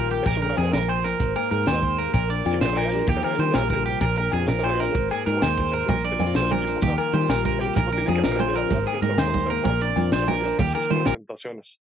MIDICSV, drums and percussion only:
0, 0, Header, 1, 3, 480
1, 0, Start_track
1, 0, Tempo, 312989
1, 408, Time_signature, 12, 3, 24, 8
1, 17100, End_track
2, 0, Start_track
2, 0, Title_t, "Shekere"
2, 409, Note_on_c, 9, 82, 94
2, 563, Note_off_c, 9, 82, 0
2, 1125, Note_on_c, 9, 82, 87
2, 1278, Note_off_c, 9, 82, 0
2, 1843, Note_on_c, 9, 82, 110
2, 1996, Note_off_c, 9, 82, 0
2, 2555, Note_on_c, 9, 82, 95
2, 2708, Note_off_c, 9, 82, 0
2, 2804, Note_on_c, 9, 82, 36
2, 2958, Note_off_c, 9, 82, 0
2, 3288, Note_on_c, 9, 82, 112
2, 3441, Note_off_c, 9, 82, 0
2, 4006, Note_on_c, 9, 82, 108
2, 4160, Note_off_c, 9, 82, 0
2, 4726, Note_on_c, 9, 82, 110
2, 4879, Note_off_c, 9, 82, 0
2, 5435, Note_on_c, 9, 82, 114
2, 5588, Note_off_c, 9, 82, 0
2, 5670, Note_on_c, 9, 82, 36
2, 5824, Note_off_c, 9, 82, 0
2, 6147, Note_on_c, 9, 82, 109
2, 6301, Note_off_c, 9, 82, 0
2, 6401, Note_on_c, 9, 82, 31
2, 6554, Note_off_c, 9, 82, 0
2, 6866, Note_on_c, 9, 82, 112
2, 7019, Note_off_c, 9, 82, 0
2, 7591, Note_on_c, 9, 82, 101
2, 7744, Note_off_c, 9, 82, 0
2, 8197, Note_on_c, 9, 82, 30
2, 8312, Note_off_c, 9, 82, 0
2, 8312, Note_on_c, 9, 82, 96
2, 8465, Note_off_c, 9, 82, 0
2, 8557, Note_on_c, 9, 82, 32
2, 8675, Note_off_c, 9, 82, 0
2, 8675, Note_on_c, 9, 82, 31
2, 8828, Note_off_c, 9, 82, 0
2, 8922, Note_on_c, 9, 82, 33
2, 9036, Note_off_c, 9, 82, 0
2, 9036, Note_on_c, 9, 82, 92
2, 9189, Note_off_c, 9, 82, 0
2, 9749, Note_on_c, 9, 82, 93
2, 9902, Note_off_c, 9, 82, 0
2, 10469, Note_on_c, 9, 82, 94
2, 10623, Note_off_c, 9, 82, 0
2, 11186, Note_on_c, 9, 82, 95
2, 11340, Note_off_c, 9, 82, 0
2, 11438, Note_on_c, 9, 82, 29
2, 11591, Note_off_c, 9, 82, 0
2, 11915, Note_on_c, 9, 82, 92
2, 12069, Note_off_c, 9, 82, 0
2, 12637, Note_on_c, 9, 82, 95
2, 12790, Note_off_c, 9, 82, 0
2, 13359, Note_on_c, 9, 82, 94
2, 13513, Note_off_c, 9, 82, 0
2, 14074, Note_on_c, 9, 82, 89
2, 14227, Note_off_c, 9, 82, 0
2, 14329, Note_on_c, 9, 82, 26
2, 14483, Note_off_c, 9, 82, 0
2, 14800, Note_on_c, 9, 82, 83
2, 14954, Note_off_c, 9, 82, 0
2, 15513, Note_on_c, 9, 82, 87
2, 15666, Note_off_c, 9, 82, 0
2, 16247, Note_on_c, 9, 82, 105
2, 16400, Note_off_c, 9, 82, 0
2, 16964, Note_on_c, 9, 82, 97
2, 17100, Note_off_c, 9, 82, 0
2, 17100, End_track
3, 0, Start_track
3, 0, Title_t, "Drums"
3, 165, Note_on_c, 9, 51, 56
3, 319, Note_off_c, 9, 51, 0
3, 393, Note_on_c, 9, 68, 61
3, 394, Note_on_c, 9, 51, 79
3, 402, Note_on_c, 9, 36, 91
3, 546, Note_off_c, 9, 68, 0
3, 547, Note_off_c, 9, 51, 0
3, 556, Note_off_c, 9, 36, 0
3, 642, Note_on_c, 9, 51, 54
3, 795, Note_off_c, 9, 51, 0
3, 876, Note_on_c, 9, 68, 68
3, 880, Note_on_c, 9, 51, 56
3, 1029, Note_off_c, 9, 68, 0
3, 1034, Note_off_c, 9, 51, 0
3, 1126, Note_on_c, 9, 38, 96
3, 1126, Note_on_c, 9, 51, 80
3, 1280, Note_off_c, 9, 38, 0
3, 1280, Note_off_c, 9, 51, 0
3, 1356, Note_on_c, 9, 68, 66
3, 1374, Note_on_c, 9, 51, 58
3, 1509, Note_off_c, 9, 68, 0
3, 1528, Note_off_c, 9, 51, 0
3, 1613, Note_on_c, 9, 38, 29
3, 1613, Note_on_c, 9, 51, 57
3, 1767, Note_off_c, 9, 38, 0
3, 1767, Note_off_c, 9, 51, 0
3, 1837, Note_on_c, 9, 51, 82
3, 1841, Note_on_c, 9, 36, 108
3, 1990, Note_off_c, 9, 51, 0
3, 1995, Note_off_c, 9, 36, 0
3, 2081, Note_on_c, 9, 51, 61
3, 2083, Note_on_c, 9, 68, 71
3, 2234, Note_off_c, 9, 51, 0
3, 2236, Note_off_c, 9, 68, 0
3, 2327, Note_on_c, 9, 51, 56
3, 2480, Note_off_c, 9, 51, 0
3, 2561, Note_on_c, 9, 38, 97
3, 2561, Note_on_c, 9, 51, 69
3, 2566, Note_on_c, 9, 68, 77
3, 2714, Note_off_c, 9, 38, 0
3, 2714, Note_off_c, 9, 51, 0
3, 2719, Note_off_c, 9, 68, 0
3, 2803, Note_on_c, 9, 36, 66
3, 2805, Note_on_c, 9, 51, 48
3, 2956, Note_off_c, 9, 36, 0
3, 2958, Note_off_c, 9, 51, 0
3, 3055, Note_on_c, 9, 51, 53
3, 3208, Note_off_c, 9, 51, 0
3, 3284, Note_on_c, 9, 36, 105
3, 3285, Note_on_c, 9, 68, 58
3, 3287, Note_on_c, 9, 51, 76
3, 3438, Note_off_c, 9, 36, 0
3, 3438, Note_off_c, 9, 68, 0
3, 3441, Note_off_c, 9, 51, 0
3, 3528, Note_on_c, 9, 51, 50
3, 3682, Note_off_c, 9, 51, 0
3, 3764, Note_on_c, 9, 51, 53
3, 3774, Note_on_c, 9, 68, 72
3, 3917, Note_off_c, 9, 51, 0
3, 3927, Note_off_c, 9, 68, 0
3, 4006, Note_on_c, 9, 38, 98
3, 4006, Note_on_c, 9, 51, 73
3, 4160, Note_off_c, 9, 38, 0
3, 4160, Note_off_c, 9, 51, 0
3, 4239, Note_on_c, 9, 51, 49
3, 4246, Note_on_c, 9, 68, 72
3, 4392, Note_off_c, 9, 51, 0
3, 4399, Note_off_c, 9, 68, 0
3, 4479, Note_on_c, 9, 38, 28
3, 4479, Note_on_c, 9, 51, 54
3, 4632, Note_off_c, 9, 38, 0
3, 4632, Note_off_c, 9, 51, 0
3, 4706, Note_on_c, 9, 51, 83
3, 4720, Note_on_c, 9, 36, 99
3, 4860, Note_off_c, 9, 51, 0
3, 4873, Note_off_c, 9, 36, 0
3, 4950, Note_on_c, 9, 51, 59
3, 4958, Note_on_c, 9, 68, 71
3, 5103, Note_off_c, 9, 51, 0
3, 5112, Note_off_c, 9, 68, 0
3, 5196, Note_on_c, 9, 51, 56
3, 5349, Note_off_c, 9, 51, 0
3, 5427, Note_on_c, 9, 38, 96
3, 5427, Note_on_c, 9, 51, 73
3, 5434, Note_on_c, 9, 68, 77
3, 5580, Note_off_c, 9, 38, 0
3, 5580, Note_off_c, 9, 51, 0
3, 5587, Note_off_c, 9, 68, 0
3, 5666, Note_on_c, 9, 51, 55
3, 5674, Note_on_c, 9, 36, 63
3, 5820, Note_off_c, 9, 51, 0
3, 5828, Note_off_c, 9, 36, 0
3, 5911, Note_on_c, 9, 51, 55
3, 6064, Note_off_c, 9, 51, 0
3, 6145, Note_on_c, 9, 51, 81
3, 6151, Note_on_c, 9, 36, 106
3, 6152, Note_on_c, 9, 68, 61
3, 6298, Note_off_c, 9, 51, 0
3, 6305, Note_off_c, 9, 36, 0
3, 6305, Note_off_c, 9, 68, 0
3, 6379, Note_on_c, 9, 51, 60
3, 6532, Note_off_c, 9, 51, 0
3, 6621, Note_on_c, 9, 68, 62
3, 6626, Note_on_c, 9, 51, 56
3, 6774, Note_off_c, 9, 68, 0
3, 6780, Note_off_c, 9, 51, 0
3, 6870, Note_on_c, 9, 38, 93
3, 6870, Note_on_c, 9, 51, 66
3, 7023, Note_off_c, 9, 38, 0
3, 7023, Note_off_c, 9, 51, 0
3, 7108, Note_on_c, 9, 51, 51
3, 7108, Note_on_c, 9, 68, 76
3, 7261, Note_off_c, 9, 51, 0
3, 7261, Note_off_c, 9, 68, 0
3, 7358, Note_on_c, 9, 51, 54
3, 7511, Note_off_c, 9, 51, 0
3, 7586, Note_on_c, 9, 51, 69
3, 7590, Note_on_c, 9, 36, 102
3, 7740, Note_off_c, 9, 51, 0
3, 7743, Note_off_c, 9, 36, 0
3, 7832, Note_on_c, 9, 51, 52
3, 7839, Note_on_c, 9, 68, 72
3, 7985, Note_off_c, 9, 51, 0
3, 7992, Note_off_c, 9, 68, 0
3, 8078, Note_on_c, 9, 51, 51
3, 8231, Note_off_c, 9, 51, 0
3, 8311, Note_on_c, 9, 68, 74
3, 8314, Note_on_c, 9, 38, 101
3, 8314, Note_on_c, 9, 51, 74
3, 8465, Note_off_c, 9, 68, 0
3, 8467, Note_off_c, 9, 38, 0
3, 8467, Note_off_c, 9, 51, 0
3, 8548, Note_on_c, 9, 51, 51
3, 8550, Note_on_c, 9, 36, 60
3, 8702, Note_off_c, 9, 51, 0
3, 8703, Note_off_c, 9, 36, 0
3, 8785, Note_on_c, 9, 51, 52
3, 8938, Note_off_c, 9, 51, 0
3, 9021, Note_on_c, 9, 51, 79
3, 9027, Note_on_c, 9, 36, 101
3, 9031, Note_on_c, 9, 68, 67
3, 9036, Note_on_c, 9, 62, 98
3, 9036, Note_on_c, 9, 63, 99
3, 9036, Note_on_c, 9, 64, 30
3, 9175, Note_off_c, 9, 51, 0
3, 9180, Note_off_c, 9, 36, 0
3, 9184, Note_off_c, 9, 68, 0
3, 9189, Note_off_c, 9, 62, 0
3, 9189, Note_off_c, 9, 63, 0
3, 9189, Note_off_c, 9, 64, 0
3, 9267, Note_on_c, 9, 51, 51
3, 9280, Note_on_c, 9, 64, 29
3, 9387, Note_off_c, 9, 64, 0
3, 9387, Note_on_c, 9, 64, 74
3, 9420, Note_off_c, 9, 51, 0
3, 9500, Note_on_c, 9, 51, 59
3, 9506, Note_on_c, 9, 68, 60
3, 9509, Note_on_c, 9, 62, 99
3, 9509, Note_on_c, 9, 63, 93
3, 9541, Note_off_c, 9, 64, 0
3, 9654, Note_off_c, 9, 51, 0
3, 9660, Note_off_c, 9, 68, 0
3, 9662, Note_off_c, 9, 62, 0
3, 9662, Note_off_c, 9, 63, 0
3, 9736, Note_on_c, 9, 38, 96
3, 9736, Note_on_c, 9, 51, 76
3, 9890, Note_off_c, 9, 38, 0
3, 9890, Note_off_c, 9, 51, 0
3, 9986, Note_on_c, 9, 68, 68
3, 9989, Note_on_c, 9, 51, 58
3, 9995, Note_on_c, 9, 62, 100
3, 9995, Note_on_c, 9, 63, 101
3, 9995, Note_on_c, 9, 64, 98
3, 10140, Note_off_c, 9, 68, 0
3, 10143, Note_off_c, 9, 51, 0
3, 10149, Note_off_c, 9, 62, 0
3, 10149, Note_off_c, 9, 63, 0
3, 10149, Note_off_c, 9, 64, 0
3, 10228, Note_on_c, 9, 38, 29
3, 10228, Note_on_c, 9, 51, 57
3, 10381, Note_off_c, 9, 38, 0
3, 10381, Note_off_c, 9, 51, 0
3, 10460, Note_on_c, 9, 51, 83
3, 10464, Note_on_c, 9, 36, 105
3, 10465, Note_on_c, 9, 62, 98
3, 10465, Note_on_c, 9, 63, 102
3, 10465, Note_on_c, 9, 64, 99
3, 10614, Note_off_c, 9, 51, 0
3, 10618, Note_off_c, 9, 36, 0
3, 10618, Note_off_c, 9, 62, 0
3, 10618, Note_off_c, 9, 63, 0
3, 10618, Note_off_c, 9, 64, 0
3, 10699, Note_on_c, 9, 51, 54
3, 10707, Note_on_c, 9, 68, 69
3, 10716, Note_on_c, 9, 64, 32
3, 10853, Note_off_c, 9, 51, 0
3, 10860, Note_off_c, 9, 68, 0
3, 10870, Note_off_c, 9, 64, 0
3, 10943, Note_on_c, 9, 62, 100
3, 10943, Note_on_c, 9, 63, 95
3, 10943, Note_on_c, 9, 64, 30
3, 10953, Note_on_c, 9, 51, 54
3, 11064, Note_off_c, 9, 64, 0
3, 11064, Note_on_c, 9, 64, 68
3, 11096, Note_off_c, 9, 62, 0
3, 11096, Note_off_c, 9, 63, 0
3, 11106, Note_off_c, 9, 51, 0
3, 11186, Note_on_c, 9, 68, 74
3, 11190, Note_on_c, 9, 38, 101
3, 11190, Note_on_c, 9, 51, 76
3, 11217, Note_off_c, 9, 64, 0
3, 11340, Note_off_c, 9, 68, 0
3, 11344, Note_off_c, 9, 38, 0
3, 11344, Note_off_c, 9, 51, 0
3, 11424, Note_on_c, 9, 62, 92
3, 11424, Note_on_c, 9, 63, 89
3, 11429, Note_on_c, 9, 36, 64
3, 11432, Note_on_c, 9, 51, 48
3, 11543, Note_on_c, 9, 64, 30
3, 11577, Note_off_c, 9, 62, 0
3, 11577, Note_off_c, 9, 63, 0
3, 11583, Note_off_c, 9, 36, 0
3, 11585, Note_off_c, 9, 51, 0
3, 11662, Note_on_c, 9, 51, 49
3, 11663, Note_off_c, 9, 64, 0
3, 11663, Note_on_c, 9, 64, 93
3, 11815, Note_off_c, 9, 51, 0
3, 11816, Note_off_c, 9, 64, 0
3, 11901, Note_on_c, 9, 51, 70
3, 11902, Note_on_c, 9, 62, 90
3, 11902, Note_on_c, 9, 63, 92
3, 11902, Note_on_c, 9, 64, 30
3, 11908, Note_on_c, 9, 68, 60
3, 11909, Note_on_c, 9, 36, 107
3, 12055, Note_off_c, 9, 51, 0
3, 12056, Note_off_c, 9, 62, 0
3, 12056, Note_off_c, 9, 63, 0
3, 12056, Note_off_c, 9, 64, 0
3, 12062, Note_off_c, 9, 68, 0
3, 12063, Note_off_c, 9, 36, 0
3, 12149, Note_on_c, 9, 51, 52
3, 12149, Note_on_c, 9, 64, 29
3, 12266, Note_off_c, 9, 64, 0
3, 12266, Note_on_c, 9, 64, 68
3, 12303, Note_off_c, 9, 51, 0
3, 12390, Note_on_c, 9, 62, 92
3, 12390, Note_on_c, 9, 63, 88
3, 12391, Note_on_c, 9, 51, 52
3, 12391, Note_on_c, 9, 68, 60
3, 12419, Note_off_c, 9, 64, 0
3, 12544, Note_off_c, 9, 62, 0
3, 12544, Note_off_c, 9, 63, 0
3, 12544, Note_off_c, 9, 68, 0
3, 12545, Note_off_c, 9, 51, 0
3, 12632, Note_on_c, 9, 38, 95
3, 12632, Note_on_c, 9, 51, 73
3, 12785, Note_off_c, 9, 38, 0
3, 12785, Note_off_c, 9, 51, 0
3, 12867, Note_on_c, 9, 68, 72
3, 12870, Note_on_c, 9, 51, 57
3, 12880, Note_on_c, 9, 62, 101
3, 12880, Note_on_c, 9, 63, 92
3, 12880, Note_on_c, 9, 64, 92
3, 13020, Note_off_c, 9, 68, 0
3, 13023, Note_off_c, 9, 51, 0
3, 13033, Note_off_c, 9, 62, 0
3, 13033, Note_off_c, 9, 63, 0
3, 13033, Note_off_c, 9, 64, 0
3, 13111, Note_on_c, 9, 51, 57
3, 13265, Note_off_c, 9, 51, 0
3, 13350, Note_on_c, 9, 51, 85
3, 13355, Note_on_c, 9, 36, 98
3, 13367, Note_on_c, 9, 62, 99
3, 13367, Note_on_c, 9, 63, 102
3, 13367, Note_on_c, 9, 64, 98
3, 13503, Note_off_c, 9, 51, 0
3, 13509, Note_off_c, 9, 36, 0
3, 13521, Note_off_c, 9, 62, 0
3, 13521, Note_off_c, 9, 63, 0
3, 13521, Note_off_c, 9, 64, 0
3, 13596, Note_on_c, 9, 51, 56
3, 13609, Note_on_c, 9, 64, 30
3, 13609, Note_on_c, 9, 68, 68
3, 13749, Note_off_c, 9, 51, 0
3, 13763, Note_off_c, 9, 64, 0
3, 13763, Note_off_c, 9, 68, 0
3, 13838, Note_on_c, 9, 51, 58
3, 13841, Note_on_c, 9, 62, 96
3, 13841, Note_on_c, 9, 63, 92
3, 13841, Note_on_c, 9, 64, 28
3, 13965, Note_off_c, 9, 64, 0
3, 13965, Note_on_c, 9, 64, 78
3, 13991, Note_off_c, 9, 51, 0
3, 13995, Note_off_c, 9, 62, 0
3, 13995, Note_off_c, 9, 63, 0
3, 14073, Note_on_c, 9, 68, 74
3, 14081, Note_on_c, 9, 38, 104
3, 14081, Note_on_c, 9, 51, 74
3, 14082, Note_off_c, 9, 64, 0
3, 14082, Note_on_c, 9, 64, 31
3, 14226, Note_off_c, 9, 68, 0
3, 14235, Note_off_c, 9, 38, 0
3, 14235, Note_off_c, 9, 51, 0
3, 14235, Note_off_c, 9, 64, 0
3, 14320, Note_on_c, 9, 62, 99
3, 14320, Note_on_c, 9, 63, 88
3, 14324, Note_on_c, 9, 36, 63
3, 14330, Note_on_c, 9, 51, 53
3, 14453, Note_on_c, 9, 64, 30
3, 14473, Note_off_c, 9, 62, 0
3, 14473, Note_off_c, 9, 63, 0
3, 14477, Note_off_c, 9, 36, 0
3, 14483, Note_off_c, 9, 51, 0
3, 14569, Note_off_c, 9, 64, 0
3, 14569, Note_on_c, 9, 64, 94
3, 14570, Note_on_c, 9, 51, 57
3, 14723, Note_off_c, 9, 51, 0
3, 14723, Note_off_c, 9, 64, 0
3, 14794, Note_on_c, 9, 68, 63
3, 14797, Note_on_c, 9, 62, 101
3, 14797, Note_on_c, 9, 63, 100
3, 14797, Note_on_c, 9, 64, 32
3, 14798, Note_on_c, 9, 51, 73
3, 14802, Note_on_c, 9, 36, 96
3, 14947, Note_off_c, 9, 68, 0
3, 14950, Note_off_c, 9, 62, 0
3, 14950, Note_off_c, 9, 63, 0
3, 14950, Note_off_c, 9, 64, 0
3, 14951, Note_off_c, 9, 51, 0
3, 14955, Note_off_c, 9, 36, 0
3, 15045, Note_on_c, 9, 51, 53
3, 15047, Note_on_c, 9, 64, 31
3, 15164, Note_off_c, 9, 64, 0
3, 15164, Note_on_c, 9, 64, 82
3, 15199, Note_off_c, 9, 51, 0
3, 15274, Note_on_c, 9, 68, 71
3, 15280, Note_on_c, 9, 62, 98
3, 15280, Note_on_c, 9, 63, 99
3, 15287, Note_on_c, 9, 51, 56
3, 15317, Note_off_c, 9, 64, 0
3, 15428, Note_off_c, 9, 68, 0
3, 15434, Note_off_c, 9, 62, 0
3, 15434, Note_off_c, 9, 63, 0
3, 15441, Note_off_c, 9, 51, 0
3, 15520, Note_on_c, 9, 38, 99
3, 15520, Note_on_c, 9, 51, 66
3, 15673, Note_off_c, 9, 38, 0
3, 15673, Note_off_c, 9, 51, 0
3, 15760, Note_on_c, 9, 68, 74
3, 15765, Note_on_c, 9, 51, 51
3, 15768, Note_on_c, 9, 62, 101
3, 15768, Note_on_c, 9, 63, 108
3, 15768, Note_on_c, 9, 64, 101
3, 15914, Note_off_c, 9, 68, 0
3, 15918, Note_off_c, 9, 51, 0
3, 15921, Note_off_c, 9, 62, 0
3, 15921, Note_off_c, 9, 63, 0
3, 15921, Note_off_c, 9, 64, 0
3, 16007, Note_on_c, 9, 38, 28
3, 16007, Note_on_c, 9, 51, 50
3, 16160, Note_off_c, 9, 38, 0
3, 16160, Note_off_c, 9, 51, 0
3, 16238, Note_on_c, 9, 51, 78
3, 16243, Note_on_c, 9, 36, 98
3, 16244, Note_on_c, 9, 62, 105
3, 16244, Note_on_c, 9, 63, 103
3, 16244, Note_on_c, 9, 64, 102
3, 16392, Note_off_c, 9, 51, 0
3, 16397, Note_off_c, 9, 36, 0
3, 16398, Note_off_c, 9, 62, 0
3, 16398, Note_off_c, 9, 63, 0
3, 16398, Note_off_c, 9, 64, 0
3, 16483, Note_on_c, 9, 68, 66
3, 16486, Note_on_c, 9, 51, 58
3, 16490, Note_on_c, 9, 64, 34
3, 16636, Note_off_c, 9, 68, 0
3, 16640, Note_off_c, 9, 51, 0
3, 16643, Note_off_c, 9, 64, 0
3, 16723, Note_on_c, 9, 51, 52
3, 16724, Note_on_c, 9, 62, 102
3, 16724, Note_on_c, 9, 63, 106
3, 16724, Note_on_c, 9, 64, 31
3, 16843, Note_off_c, 9, 64, 0
3, 16843, Note_on_c, 9, 64, 73
3, 16877, Note_off_c, 9, 51, 0
3, 16878, Note_off_c, 9, 62, 0
3, 16878, Note_off_c, 9, 63, 0
3, 16960, Note_on_c, 9, 38, 101
3, 16960, Note_on_c, 9, 51, 70
3, 16972, Note_on_c, 9, 68, 75
3, 16997, Note_off_c, 9, 64, 0
3, 17100, Note_off_c, 9, 38, 0
3, 17100, Note_off_c, 9, 51, 0
3, 17100, Note_off_c, 9, 68, 0
3, 17100, End_track
0, 0, End_of_file